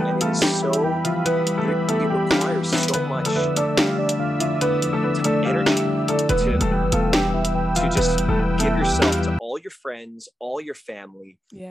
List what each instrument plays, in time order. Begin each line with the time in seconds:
Already playing: tine electric piano G3, analog synth pad G4 E5 B5
0.00 tine electric piano E3, upright piano B3 B4, soft synth lead G5
0.20 upright piano A3 A4, tine electric piano B3, soft synth lead F5, closed hi-hat
0.42 upright piano G3 G4, soft synth lead G5, snare, closed hi-hat
0.63 tine electric piano E4, soft synth lead E5
0.73 closed hi-hat
0.84 tine electric piano E3, soft synth lead G5
1.04 upright piano F3 F4, tine electric piano E5, soft synth lead F5, closed hi-hat
1.25 tine electric piano E3, upright piano B3 B4, closed hi-hat
1.47 tine electric piano G3, closed hi-hat
1.58 upright piano A3 A4
1.68 tine electric piano E3, upright piano B3 B4
1.88 upright piano A3 A4, tine electric piano B3, soft synth lead E5, closed hi-hat
2.10 upright piano G3 G4, soft synth lead G5
2.30 upright piano G3 G4, tine electric piano E4, soft synth lead F5, cross-stick, snare
2.41 closed hi-hat
2.52 tine electric piano E3
2.73 upright piano B3 B4, tine electric piano E5, snare, closed hi-hat
2.78 closed hi-hat
2.83 closed hi-hat
2.88 closed hi-hat
2.94 tine electric piano D3, upright piano B3 B4, analog synth pad D5 E5 E6, closed hi-hat
3.14 tine electric piano F3
3.25 upright piano A3 A4, closed hi-hat
3.35 tine electric piano D3, upright piano B3 B4, soft synth lead E5
3.56 tine electric piano A3, upright piano A3 A4, soft synth lead D5, closed hi-hat
3.77 upright piano G3 G4, soft synth lead F5, snare, closed hi-hat
3.99 tine electric piano D4, soft synth lead D5
4.09 closed hi-hat
4.19 tine electric piano D3, soft synth lead F5
4.40 upright piano F3 F4, tine electric piano E4, soft synth lead E5, closed hi-hat
4.61 tine electric piano D3, upright piano B3 B4, closed hi-hat
4.82 tine electric piano F3, closed hi-hat
4.93 upright piano A3 A4
5.03 tine electric piano D3, upright piano B3 B4
5.24 tine electric piano A3, upright piano A3 A4, soft synth lead D5, closed hi-hat
5.45 upright piano G3 G4, soft synth lead F5
5.66 upright piano G3 G4, tine electric piano D4, soft synth lead E5, cross-stick, snare
5.77 closed hi-hat
5.87 tine electric piano D3
6.08 upright piano A3 A4, tine electric piano E4, soft synth lead D5, closed hi-hat
6.19 closed hi-hat
6.29 808-style bass E1, tine electric piano E3, upright piano B3 B4, analog synth pad B4 G5, closed hi-hat
6.50 808-style bass E2, tine electric piano G3
6.61 808-style bass E1, upright piano A3 A4, closed hi-hat
6.71 tine electric piano E3, upright piano B3 B4, soft synth lead G5
6.82 808-style bass G1
6.92 808-style bass E1, upright piano A3 A4, tine electric piano B3, soft synth lead F5, closed hi-hat
7.13 upright piano G3 G4, soft synth lead G5, snare, closed hi-hat
7.34 tine electric piano E4, soft synth lead E5
7.45 closed hi-hat
7.55 tine electric piano E3, soft synth lead G5
7.75 upright piano F3 F4, tine electric piano E5, soft synth lead F5, closed hi-hat
7.96 808-style bass E1, tine electric piano E3, upright piano B3 B4, closed hi-hat
8.18 808-style bass F1, tine electric piano G3, closed hi-hat
8.28 808-style bass E1, upright piano A3 A4
8.39 tine electric piano E3, upright piano B3 B4
8.59 upright piano A3 A4, tine electric piano B3, soft synth lead E5, closed hi-hat
8.81 upright piano G3 G4, soft synth lead G5
8.91 808-style bass E2
9.02 upright piano G3 G4, tine electric piano E4, soft synth lead F5, cross-stick, snare
9.12 closed hi-hat
9.23 tine electric piano E3